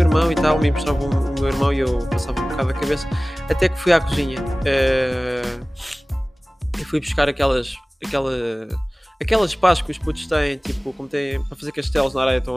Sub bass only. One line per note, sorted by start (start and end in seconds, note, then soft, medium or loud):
0.37 0.57 D#1 loud
0.87 1.07 D#1 loud
1.37 1.57 D#1 medium
1.87 2.07 D#1 medium
2.37 2.57 D#1 loud
2.87 3.07 D#1 medium
3.37 3.57 D#1 loud
3.87 4.07 D#1 medium
4.37 4.57 D#1 loud
4.87 5.07 D#1 medium
5.37 5.57 D#1 medium
5.87 6.07 D#1 medium
6.37 6.57 D#1 medium
6.87 7.07 D#1 medium
7.37 7.57 D#1 medium
7.86 8.07 D#2 loud